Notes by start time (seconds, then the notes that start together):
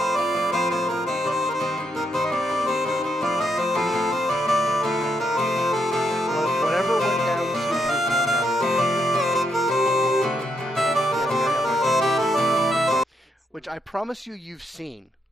0.00 A2 F3 C4 F4 C5
0.16 A2 F3 C4 F4 D5
0.33 A2 F3 C4 F4
0.52 A2 F3 C4 F4 C5
0.70 A2 F3 C4 F4 C5
0.89 A2 F3 C4 F4 A#4
1.06 G2 D#3 C4 D#4 C5
1.24 G2 D#3 C4 D#4 D5
1.30 C5
1.42 G2 D#3 C4 D#4
1.50 A#4
1.54 C5
1.59 G2 D#3 C4 D#4
1.77 G2 D#3 C4 D#4
1.95 G2 D#3 C4 D#4 A#4
2.13 G2 D#3 C4 D#4 C5
2.26 D#5
2.30 G2 D#3 C4 D#4 D5
2.49 G2 D#3 C4 D#4
2.67 G2 D#3 C4 D#4 C5
2.84 G2 D#3 C4 D#4 C5
3.03 G2 D#3 C4 D#4 C5
3.21 A2 F3 C4 F4 D5
3.38 A2 F3 C4 F4 D#5
3.57 A2 F3 C4 F4 C5
3.74 A2 F3 C4 F4 A4
3.92 A2 F3 C4 F4
4.10 A2 F3 C4 F4 C5
4.29 A2 D3 A3 F4 D5
4.46 A2 D3 A3 F4 D5
4.65 A2 D3 A3 F4
4.83 A2 D3 A3 F4 A4
5.01 A2 D3 A3 F4
5.19 A2 D3 A3 F4 A#4
5.37 C3 F3 A3 F4 C5
5.56 C3 F3 A3 F4
5.73 C3 F3 A3 F4 A4
5.91 C3 F3 A3 F4 A4
6.09 C3 F3 A3 F4
6.28 C3 F3 A3 F4 A#4
6.46 C3 F3 A3 F4 C5
6.64 C3 F3 A3 F4 D5
6.81 C3 F3 A3 F4
6.99 C3 F3 A3 F4 C5
7.17 C3 F3 A3 F4 C5
7.35 C3 F3 A3 F4 C5
7.53 A#2 D3 D4 F4 D5
7.71 A#2 D3 D4 F4 D#5
7.88 A#2 D3 D4 F4 F5
8.06 A#2 D3 D4 F4 F5
8.25 A#2 D3 D4 F4 F5
8.42 A#2 D3 D4 F4 A#4
8.60 C3 F3 A3 F4 C5
8.78 C3 F3 A3 F4 D5
8.95 C3 F3 A3 F4
9.13 C3 F3 A3 F4 C5
9.32 C3 F3 A3 F4 C5
9.49 C3 F3 A3 F4 A#4
9.68 C3 G3 D#4 G4 C5
9.85 C3 G3 D#4 G4
10.03 C3 G3 D#4 G4
10.22 C3 D3 A3 F#4
10.39 C3 D3 A3 F#4
10.58 C3 D3 A3 F#4
10.75 A#2 D3 D4 G4 E5
10.93 A#2 D3 D4 G4 D5
11.11 A#2 D3 D4 G4 A#4
11.26 A#2 D3 D5
11.30 D4 G4 C5
11.47 A#2 D3 D4 G4 D5
11.66 A#2 D3 D4 G4 A#4
11.83 C3 E3 A3 E4 C5
12.01 C3 E3 A3 E4 G4
12.19 C3 E3 A3 E4 A4
12.37 C3 E3 A3 E4 D5
12.55 C3 E3 A3 E4
12.72 C3 E3 A3 E4 E5
12.90 G2 D3 C4 G4 C5